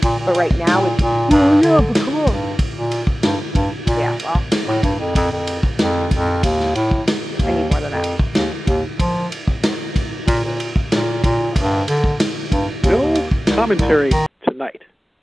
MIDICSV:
0, 0, Header, 1, 3, 480
1, 0, Start_track
1, 0, Tempo, 640342
1, 22, Time_signature, 4, 2, 24, 8
1, 10692, End_track
2, 0, Start_track
2, 0, Title_t, "Bass clarinet"
2, 0, Program_c, 0, 71
2, 22, Note_on_c, 0, 46, 100
2, 124, Note_off_c, 0, 46, 0
2, 145, Note_on_c, 0, 46, 73
2, 347, Note_off_c, 0, 46, 0
2, 504, Note_on_c, 0, 46, 80
2, 706, Note_off_c, 0, 46, 0
2, 742, Note_on_c, 0, 46, 96
2, 945, Note_off_c, 0, 46, 0
2, 983, Note_on_c, 0, 43, 100
2, 1186, Note_off_c, 0, 43, 0
2, 1218, Note_on_c, 0, 50, 81
2, 1423, Note_off_c, 0, 50, 0
2, 1703, Note_on_c, 0, 43, 80
2, 1906, Note_off_c, 0, 43, 0
2, 2062, Note_on_c, 0, 46, 70
2, 2265, Note_off_c, 0, 46, 0
2, 2424, Note_on_c, 0, 43, 78
2, 2525, Note_off_c, 0, 43, 0
2, 2660, Note_on_c, 0, 43, 85
2, 2763, Note_off_c, 0, 43, 0
2, 2903, Note_on_c, 0, 46, 91
2, 3106, Note_off_c, 0, 46, 0
2, 3505, Note_on_c, 0, 45, 83
2, 3612, Note_off_c, 0, 45, 0
2, 3621, Note_on_c, 0, 43, 79
2, 3731, Note_off_c, 0, 43, 0
2, 3742, Note_on_c, 0, 41, 74
2, 3851, Note_off_c, 0, 41, 0
2, 3863, Note_on_c, 0, 41, 101
2, 3965, Note_off_c, 0, 41, 0
2, 3986, Note_on_c, 0, 41, 76
2, 4188, Note_off_c, 0, 41, 0
2, 4348, Note_on_c, 0, 41, 84
2, 4549, Note_off_c, 0, 41, 0
2, 4582, Note_on_c, 0, 41, 92
2, 4786, Note_off_c, 0, 41, 0
2, 4823, Note_on_c, 0, 39, 97
2, 5027, Note_off_c, 0, 39, 0
2, 5062, Note_on_c, 0, 45, 91
2, 5266, Note_off_c, 0, 45, 0
2, 5543, Note_on_c, 0, 39, 93
2, 5747, Note_off_c, 0, 39, 0
2, 5910, Note_on_c, 0, 41, 74
2, 6111, Note_off_c, 0, 41, 0
2, 6265, Note_on_c, 0, 39, 82
2, 6367, Note_off_c, 0, 39, 0
2, 6503, Note_on_c, 0, 39, 94
2, 6606, Note_off_c, 0, 39, 0
2, 6742, Note_on_c, 0, 53, 86
2, 6946, Note_off_c, 0, 53, 0
2, 7704, Note_on_c, 0, 46, 110
2, 7806, Note_off_c, 0, 46, 0
2, 7828, Note_on_c, 0, 46, 78
2, 8029, Note_off_c, 0, 46, 0
2, 8186, Note_on_c, 0, 46, 82
2, 8388, Note_off_c, 0, 46, 0
2, 8421, Note_on_c, 0, 46, 91
2, 8625, Note_off_c, 0, 46, 0
2, 8665, Note_on_c, 0, 43, 95
2, 8868, Note_off_c, 0, 43, 0
2, 8905, Note_on_c, 0, 50, 89
2, 9107, Note_off_c, 0, 50, 0
2, 9383, Note_on_c, 0, 43, 86
2, 9485, Note_off_c, 0, 43, 0
2, 9620, Note_on_c, 0, 39, 99
2, 9723, Note_off_c, 0, 39, 0
2, 9750, Note_on_c, 0, 39, 76
2, 9950, Note_off_c, 0, 39, 0
2, 10104, Note_on_c, 0, 36, 76
2, 10205, Note_off_c, 0, 36, 0
2, 10340, Note_on_c, 0, 36, 86
2, 10442, Note_off_c, 0, 36, 0
2, 10581, Note_on_c, 0, 51, 88
2, 10692, Note_off_c, 0, 51, 0
2, 10692, End_track
3, 0, Start_track
3, 0, Title_t, "Drums"
3, 18, Note_on_c, 9, 51, 84
3, 20, Note_on_c, 9, 36, 102
3, 93, Note_off_c, 9, 51, 0
3, 95, Note_off_c, 9, 36, 0
3, 259, Note_on_c, 9, 51, 61
3, 334, Note_off_c, 9, 51, 0
3, 380, Note_on_c, 9, 36, 88
3, 455, Note_off_c, 9, 36, 0
3, 502, Note_on_c, 9, 51, 73
3, 504, Note_on_c, 9, 38, 89
3, 577, Note_off_c, 9, 51, 0
3, 579, Note_off_c, 9, 38, 0
3, 740, Note_on_c, 9, 36, 85
3, 742, Note_on_c, 9, 51, 56
3, 815, Note_off_c, 9, 36, 0
3, 817, Note_off_c, 9, 51, 0
3, 981, Note_on_c, 9, 36, 83
3, 981, Note_on_c, 9, 51, 86
3, 1056, Note_off_c, 9, 36, 0
3, 1056, Note_off_c, 9, 51, 0
3, 1222, Note_on_c, 9, 51, 62
3, 1297, Note_off_c, 9, 51, 0
3, 1341, Note_on_c, 9, 36, 76
3, 1416, Note_off_c, 9, 36, 0
3, 1463, Note_on_c, 9, 51, 78
3, 1464, Note_on_c, 9, 38, 108
3, 1538, Note_off_c, 9, 51, 0
3, 1539, Note_off_c, 9, 38, 0
3, 1701, Note_on_c, 9, 36, 81
3, 1703, Note_on_c, 9, 51, 53
3, 1776, Note_off_c, 9, 36, 0
3, 1778, Note_off_c, 9, 51, 0
3, 1941, Note_on_c, 9, 36, 101
3, 1941, Note_on_c, 9, 51, 68
3, 2016, Note_off_c, 9, 36, 0
3, 2016, Note_off_c, 9, 51, 0
3, 2185, Note_on_c, 9, 51, 56
3, 2260, Note_off_c, 9, 51, 0
3, 2301, Note_on_c, 9, 36, 87
3, 2376, Note_off_c, 9, 36, 0
3, 2422, Note_on_c, 9, 51, 71
3, 2423, Note_on_c, 9, 38, 97
3, 2497, Note_off_c, 9, 51, 0
3, 2498, Note_off_c, 9, 38, 0
3, 2662, Note_on_c, 9, 36, 84
3, 2664, Note_on_c, 9, 51, 60
3, 2737, Note_off_c, 9, 36, 0
3, 2739, Note_off_c, 9, 51, 0
3, 2902, Note_on_c, 9, 36, 83
3, 2903, Note_on_c, 9, 51, 89
3, 2977, Note_off_c, 9, 36, 0
3, 2978, Note_off_c, 9, 51, 0
3, 3145, Note_on_c, 9, 51, 63
3, 3220, Note_off_c, 9, 51, 0
3, 3262, Note_on_c, 9, 36, 78
3, 3337, Note_off_c, 9, 36, 0
3, 3385, Note_on_c, 9, 51, 89
3, 3387, Note_on_c, 9, 38, 110
3, 3460, Note_off_c, 9, 51, 0
3, 3462, Note_off_c, 9, 38, 0
3, 3622, Note_on_c, 9, 36, 78
3, 3624, Note_on_c, 9, 51, 55
3, 3697, Note_off_c, 9, 36, 0
3, 3699, Note_off_c, 9, 51, 0
3, 3863, Note_on_c, 9, 36, 96
3, 3866, Note_on_c, 9, 51, 81
3, 3938, Note_off_c, 9, 36, 0
3, 3941, Note_off_c, 9, 51, 0
3, 4103, Note_on_c, 9, 51, 67
3, 4178, Note_off_c, 9, 51, 0
3, 4222, Note_on_c, 9, 36, 87
3, 4297, Note_off_c, 9, 36, 0
3, 4340, Note_on_c, 9, 51, 72
3, 4341, Note_on_c, 9, 38, 94
3, 4415, Note_off_c, 9, 51, 0
3, 4416, Note_off_c, 9, 38, 0
3, 4581, Note_on_c, 9, 36, 83
3, 4581, Note_on_c, 9, 51, 65
3, 4656, Note_off_c, 9, 36, 0
3, 4656, Note_off_c, 9, 51, 0
3, 4822, Note_on_c, 9, 36, 81
3, 4823, Note_on_c, 9, 51, 84
3, 4897, Note_off_c, 9, 36, 0
3, 4898, Note_off_c, 9, 51, 0
3, 4945, Note_on_c, 9, 38, 33
3, 5019, Note_off_c, 9, 38, 0
3, 5063, Note_on_c, 9, 51, 59
3, 5138, Note_off_c, 9, 51, 0
3, 5183, Note_on_c, 9, 36, 85
3, 5257, Note_off_c, 9, 36, 0
3, 5304, Note_on_c, 9, 51, 86
3, 5305, Note_on_c, 9, 38, 109
3, 5379, Note_off_c, 9, 51, 0
3, 5380, Note_off_c, 9, 38, 0
3, 5543, Note_on_c, 9, 36, 78
3, 5543, Note_on_c, 9, 51, 55
3, 5618, Note_off_c, 9, 36, 0
3, 5618, Note_off_c, 9, 51, 0
3, 5783, Note_on_c, 9, 36, 99
3, 5784, Note_on_c, 9, 51, 76
3, 5858, Note_off_c, 9, 36, 0
3, 5859, Note_off_c, 9, 51, 0
3, 6024, Note_on_c, 9, 51, 61
3, 6099, Note_off_c, 9, 51, 0
3, 6142, Note_on_c, 9, 36, 83
3, 6217, Note_off_c, 9, 36, 0
3, 6259, Note_on_c, 9, 51, 64
3, 6261, Note_on_c, 9, 38, 85
3, 6334, Note_off_c, 9, 51, 0
3, 6336, Note_off_c, 9, 38, 0
3, 6502, Note_on_c, 9, 36, 86
3, 6502, Note_on_c, 9, 51, 62
3, 6576, Note_off_c, 9, 36, 0
3, 6576, Note_off_c, 9, 51, 0
3, 6743, Note_on_c, 9, 36, 88
3, 6743, Note_on_c, 9, 51, 81
3, 6818, Note_off_c, 9, 36, 0
3, 6818, Note_off_c, 9, 51, 0
3, 6986, Note_on_c, 9, 51, 66
3, 7061, Note_off_c, 9, 51, 0
3, 7103, Note_on_c, 9, 36, 75
3, 7178, Note_off_c, 9, 36, 0
3, 7222, Note_on_c, 9, 51, 85
3, 7224, Note_on_c, 9, 38, 108
3, 7297, Note_off_c, 9, 51, 0
3, 7298, Note_off_c, 9, 38, 0
3, 7464, Note_on_c, 9, 36, 79
3, 7465, Note_on_c, 9, 51, 61
3, 7539, Note_off_c, 9, 36, 0
3, 7540, Note_off_c, 9, 51, 0
3, 7703, Note_on_c, 9, 36, 102
3, 7706, Note_on_c, 9, 51, 82
3, 7778, Note_off_c, 9, 36, 0
3, 7780, Note_off_c, 9, 51, 0
3, 7945, Note_on_c, 9, 51, 63
3, 8020, Note_off_c, 9, 51, 0
3, 8064, Note_on_c, 9, 36, 84
3, 8139, Note_off_c, 9, 36, 0
3, 8185, Note_on_c, 9, 51, 74
3, 8186, Note_on_c, 9, 38, 99
3, 8260, Note_off_c, 9, 51, 0
3, 8261, Note_off_c, 9, 38, 0
3, 8423, Note_on_c, 9, 36, 84
3, 8424, Note_on_c, 9, 51, 62
3, 8498, Note_off_c, 9, 36, 0
3, 8499, Note_off_c, 9, 51, 0
3, 8663, Note_on_c, 9, 36, 85
3, 8664, Note_on_c, 9, 51, 85
3, 8738, Note_off_c, 9, 36, 0
3, 8739, Note_off_c, 9, 51, 0
3, 8904, Note_on_c, 9, 51, 66
3, 8979, Note_off_c, 9, 51, 0
3, 9024, Note_on_c, 9, 36, 81
3, 9099, Note_off_c, 9, 36, 0
3, 9145, Note_on_c, 9, 51, 86
3, 9146, Note_on_c, 9, 38, 112
3, 9220, Note_off_c, 9, 51, 0
3, 9221, Note_off_c, 9, 38, 0
3, 9383, Note_on_c, 9, 36, 80
3, 9384, Note_on_c, 9, 51, 61
3, 9458, Note_off_c, 9, 36, 0
3, 9459, Note_off_c, 9, 51, 0
3, 9622, Note_on_c, 9, 36, 105
3, 9624, Note_on_c, 9, 51, 78
3, 9697, Note_off_c, 9, 36, 0
3, 9699, Note_off_c, 9, 51, 0
3, 9860, Note_on_c, 9, 51, 59
3, 9935, Note_off_c, 9, 51, 0
3, 9980, Note_on_c, 9, 36, 83
3, 10055, Note_off_c, 9, 36, 0
3, 10096, Note_on_c, 9, 51, 74
3, 10098, Note_on_c, 9, 38, 91
3, 10171, Note_off_c, 9, 51, 0
3, 10173, Note_off_c, 9, 38, 0
3, 10337, Note_on_c, 9, 51, 63
3, 10339, Note_on_c, 9, 36, 86
3, 10412, Note_off_c, 9, 51, 0
3, 10414, Note_off_c, 9, 36, 0
3, 10578, Note_on_c, 9, 51, 82
3, 10579, Note_on_c, 9, 36, 89
3, 10653, Note_off_c, 9, 51, 0
3, 10654, Note_off_c, 9, 36, 0
3, 10692, End_track
0, 0, End_of_file